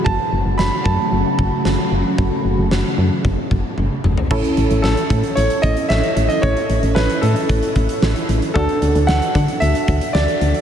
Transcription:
<<
  \new Staff \with { instrumentName = "Grand piano" } { \time 4/4 \key a \lydian \tempo 4 = 113 a''4 b''8 a''2~ a''8~ | a''2. r4 | r4 a'4 cis''8 dis''8 e''8. dis''16 | cis''4 b'8 a'2 r8 |
a'4 fis''4 e''4 d''4 | }
  \new Staff \with { instrumentName = "Analog polysynth" } { \time 4/4 \key a \lydian r1 | r1 | <cis' e' a'>1~ | <cis' e' a'>1 |
<d' fis' a'>1 | }
  \new Staff \with { instrumentName = "String machine" } { \clef bass \time 4/4 \key a \lydian <cis fis a fis'>1~ | <cis fis a fis'>1 | r1 | r1 |
r1 | }
  \new Staff \with { instrumentName = "FM bass" } { \clef bass \time 4/4 \key a \lydian fis,,16 r16 fis,,16 fis,,16 fis,,16 r16 fis,16 r16 fis,,16 r16 fis,,16 r16 fis,,16 r16 fis,,16 r16 | fis,,16 r16 fis,,16 fis,,16 fis,,16 r16 fis,16 r16 fis,,16 r16 fis,,16 r16 fis,,16 r16 fis,,16 r16 | a,,16 r16 a,,16 a,,16 a,,16 r16 a,16 r16 a,,16 r16 a,,16 r16 a,,16 r16 a,,16 r16 | a,,16 r16 a,,16 a,,16 a,,16 r16 a,16 r16 a,,16 r16 a,,16 r16 a,,16 r16 a,,16 r16 |
d,16 r16 d,16 d,16 d,16 r16 d16 r16 d,16 r16 d,16 r16 d,16 r16 d,16 r16 | }
  \new DrumStaff \with { instrumentName = "Drums" } \drummode { \time 4/4 bd4 sn8 bd8 r8 bd8 sn4 | bd4 sn4 bd8 bd8 tommh8 toml16 tomfh16 | <cymc bd>16 hh16 hh16 hh16 sn16 hh16 <hh bd>16 hh16 hh16 hh16 <hh bd>16 hh16 sn16 hh16 hh16 hh16 | <hh bd>16 hh16 hh16 hh16 sn16 hh16 hh16 hh16 <hh bd>16 hh16 <hh bd>16 hh16 sn16 hh16 hh16 hh16 |
<hh bd>16 hh16 hh16 hh16 sn16 hh16 <hh bd>16 hh16 hh16 hh16 <hh bd>16 hh16 sn16 hh16 hh16 hh16 | }
>>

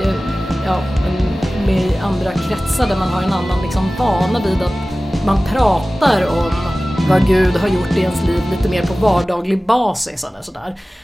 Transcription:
<<
  \new Staff \with { instrumentName = "Lead electric guitar" } { \time 4/4 \key a \minor \tempo 4 = 130 e''2. r4 | r4 e''4 e''4 b'4 | a'8 a'2 r4. | r4 e''4 e''4 b'4 |
a'8 a'2 r4. | }
  \new Staff \with { instrumentName = "Overdriven electric guitar" } { \time 4/4 \key a \minor <e c' e'>8 <e c' e'>8 <e c' e'>8 <e c' e'>8 <f a d'>8 <f a d'>8 <g b e'>8 <g b e'>8 | <e c' e'>2 <g b e'>2 | <e c' e'>2 <f a d'>2 | <e c' e'>2 <g b e'>2 |
<e c' e'>2 <f a d'>2 | }
  \new Staff \with { instrumentName = "Overdriven electric guitar" } { \time 4/4 \key a \minor <a, e a c' e'>8 <a, e a c' e'>8 <a, e a c' e'>8 <a, e a c' e'>8 <d a d' f'>8 <d a d' f'>8 <e, b, e g b e'>8 <e, b, e g b e'>8 | <a, e a c' e'>2 <e, b, e g b e'>2 | <a, e a c' e'>2 <d a d' f'>2 | <a, e a c' e'>2 <e, b, e g b e'>2 |
<a, e a c' e'>2 <d a d' f'>2 | }
  \new Staff \with { instrumentName = "Fingered electric bass" } { \clef bass \time 4/4 \key a \minor a,,8 a,,8 cis,4 d,8 dis,8 e,,8 b,,8 | a,,4 d,8 f,,8 e,,8 d,8 e,8 e,,8 | a,,8 a,,8 e,8 e,8 d,8 d,8 g,,4 | a,,4 d,8 a,,8 e,,8 d,8 e,8 g,,8 |
a,,8 a,,8 e,8 e,8 d,8 d,8 b,,4 | }
  \new DrumStaff \with { instrumentName = "Drums" } \drummode { \time 4/4 <cymc bd>8 cymc8 <cymc sn>8 cymc8 <cymc bd>8 <cymc bd>8 <cymc sn>8 bd16 sn16 | <hho bd>8 hho8 <hho sn>8 hho16 bd16 <hho bd>8 hho8 <hho sn>8 <hho bd>8 | <hho bd>8 hho8 <hho sn>8 hho16 bd16 <hho bd>8 hho8 <hho sn>8 <hho bd>8 | <hho bd>8 hho8 <hho sn>8 hho16 bd16 <hho bd>8 hho8 <hho sn>8 <hho bd>8 |
<hho bd>8 hho8 <hho sn>8 hho16 bd16 <hho bd>8 <hho bd>8 <hho sn>8 sn16 sn16 | }
>>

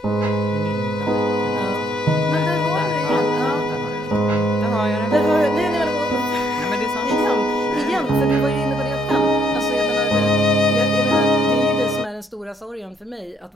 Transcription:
<<
  \new Staff \with { instrumentName = "Violin" } { \time 4/4 \key gis \minor \tempo 4 = 60 b'1 | b'1 | dis''1 | }
  \new Staff \with { instrumentName = "Felt piano" } { \time 4/4 \key gis \minor gis,4 <b dis' gis'>4 dis4 <b dis' gis'>4 | gis,4 <b dis' gis'>4 b4 <b dis' gis'>4 | cis,4 <cis' dis' gis'>4 gis,4 <cis' dis' gis'>4 | }
>>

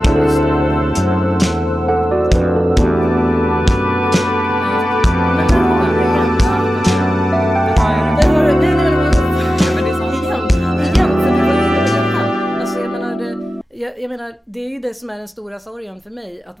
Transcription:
<<
  \new Staff \with { instrumentName = "Analog synth pad" } { \time 6/8 \key e \minor \tempo 4. = 44 << { e'''2. | <a' d'''>2.~ | <a' d'''>2. | e'''2.~ |
e'''2. | } \\ { <c'' fis''>2. | <fis'' a''>2.~ | <fis'' a''>2. | c''2. |
<d'' e''>2. | } >> }
  \new Staff \with { instrumentName = "Horn section" } { \time 6/8 \key e \minor <fis e' a'>2~ <fis e' a'>8 r8 | <fis' g' b'>2.~ | <fis' g' b'>2~ <fis' g' b'>8 r8 | <c a fis'>2~ <c a fis'>8 r8 |
<e d' g'>2~ <e d' g'>8 r8 | }
  \new Staff \with { instrumentName = "Tine electric piano" } { \time 6/8 \key e \minor << { r2 <a' fis''>16 <fis' d''>16 <d' b'>16 <c' a'>16~ | <c' a'>16 r2 r8. | r2 e''16 g''16 b''8 | r2. |
r2. | } \\ { <a c' d' e' gis' a'>2. | <a b d' fis' g'>2. | <a b d' fis' g'>2. | <a c' d' e' fis'>2. |
<g b d' e' fis'>2. | } >> }
  \new Staff \with { instrumentName = "Fretless electric bass" } { \clef bass \time 6/8 \key e \minor d,4 fis,8 e,4 f,8 | e,4 fis,4. f,8 | e,4 g,8 fis,4 dis,8 | d,4 e,4. f,8 |
e,4 a,8 r4. | }
  \new DrumStaff \with { instrumentName = "Drums" } \drummode { \time 6/8 <hh bd>4 hh8 <hh sn>4 <hh bd>8 | <hh bd>4 <hh bd>8 <hh sn>4 <hh bd>8 | <hh bd>4 <hh bd>8 <hh sn>4 <hh bd>8 | <hh bd>4 <hh bd>8 <hh sn>4 <hh bd>8 |
<hh bd>4 hh8 r4. | }
>>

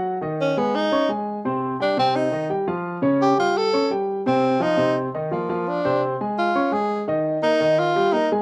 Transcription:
<<
  \new Staff \with { instrumentName = "Grand piano" } { \time 4/4 \key ees \major \tempo 4 = 171 <ges ges' ges''>8 <ees ees' ees''>4 <aes aes' aes''>4 <des' des'' des'''>8 <aes aes' aes''>4 | <c c' c''>4 <g g' g''>8 <c c' c''>4 <ees ees' ees''>8 <g g' g''>8 <f f' f''>8~ | <f f' f''>8 <des des' des''>4 <g g' g''>4 <cis' cis'' cis'''>8 <g g' g''>4 | <c c' c''>4 <f f' f''>8 <c c' c''>4 <ees ees' ees''>8 <f f' f''>8 <f f' f''>8~ |
<f f' f''>8 <c c' c''>4 <aes aes' aes''>4 <des' des'' des'''>8 <aes aes' aes''>4 | <ees ees' ees''>4 <bes bes' bes''>8 <ees ees' ees''>4 <g g' g''>8 <bes bes' bes''>8 <aes aes' aes''>8 | }
  \new Staff \with { instrumentName = "Tenor saxophone" } { \time 4/4 \key ees \major r4 des'8 b8 ees'4 r4 | r4 d'8 c'8 ees'4 r4 | r4 g'8 f'8 a'4 r4 | c'4 ees'4 r4 bes4 |
d'4 r4 f'4 aes'4 | r4 ees'4 f'4 ees'8 r8 | }
>>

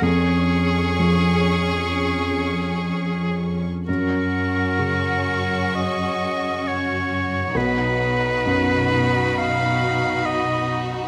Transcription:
<<
  \new Staff \with { instrumentName = "Violin section" } { \time 4/4 \key fis \major \tempo 4 = 65 cis'''1 | cis'''1 | b''1 | }
  \new Staff \with { instrumentName = "Oboe" } { \time 4/4 \key fis \major gis'2.~ gis'8 r8 | ais'2 dis''4 cis''4 | b'2 eis''4 dis''8 r8 | }
  \new Staff \with { instrumentName = "Violin section" } { \time 4/4 \key fis \major gis'1 | fis'1 | fis'1 | }
  \new Staff \with { instrumentName = "Viola section" } { \time 4/4 \key fis \major cis'1 | cis'1 | dis'1 | }
  \new Staff \with { instrumentName = "Cello section" } { \clef bass \time 4/4 \key fis \major eis,1 | fis,1 | b,1 | }
  \new Staff \with { instrumentName = "Felt piano" } { \clef bass \time 4/4 \key fis \major eis,4 eis2. | fis,4 cis2. | b,,4 fis,2. | }
>>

